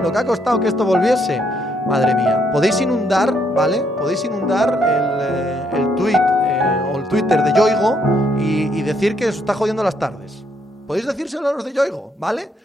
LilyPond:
\new Staff \with { instrumentName = "Upright piano" } { \time 12/8 \key fis \minor \tempo 4. = 44 << { e''4 fis''8 gis''8. fis''16 e''8 d''8. d''16 cis''8 d''8. e''16 eis''8~ | eis''4 fis''8 gis''8. fis''16 e''8 gis'4. r4. | } \\ { fis,8 <a cis' fis'>4. <a cis' fis'>4 fis,8 <b d' gis'>4. <b d' gis'>4 | eis,8 <b cis' gis'>4 fis,8 <a cis' fis'>4 <cis, gis cis' eis'>2. | } >> }